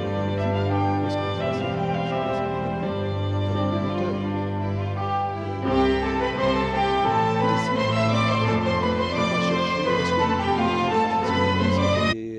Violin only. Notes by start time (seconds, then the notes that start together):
Already playing: D5
0.37 E5
0.55 F5
0.71 G5
1.06 D5
1.41 E5
1.60 F5
1.76 G5
1.94 F5
2.11 E5
2.47 C5
2.82 D5
5.67 G4
6.03 A4
6.19 B4
6.38 C5
6.55 A4
6.73 G4
7.08 A4
7.43 B4
7.77 C5
7.95 E5
8.12 D5
8.30 C5
8.48 A4
8.65 C5
8.82 B4
8.98 C5
9.15 D5
9.50 C5
9.85 B4
10.21 A4
10.39 G4
10.55 F4
10.90 A4
11.08 A4
11.25 B4
11.60 C5
11.77 D5
11.96 D#5